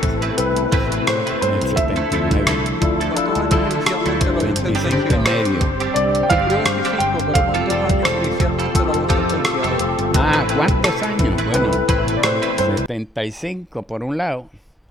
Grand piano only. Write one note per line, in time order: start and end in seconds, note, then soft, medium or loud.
0.00 0.40 A4 medium
0.38 1.09 B4 medium
1.07 1.40 C5 medium
1.41 1.78 C5 medium
1.76 3.12 E5 medium
5.25 5.97 C5 medium
5.94 6.24 D5 medium
6.23 6.30 G5 medium
6.30 7.02 F5 loud
6.98 7.35 G5 loud
7.34 7.70 F5 medium
7.68 8.02 D5 medium
8.03 9.39 C5 medium
10.84 11.56 A4 medium
11.54 12.19 B4 medium
12.17 12.23 D5 medium
12.25 12.57 C5 medium
12.58 12.66 C5 medium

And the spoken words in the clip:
el 79 salió de la cárcel. El 79. ¿Y cuántos años inicialmente lo habían 25 y sentenciado? medio. Cumplió 25, pero ¿cuántos años inicialmente lo habían sentenciado? Ah, ¿cuántos años? Bueno, 75 por un lado,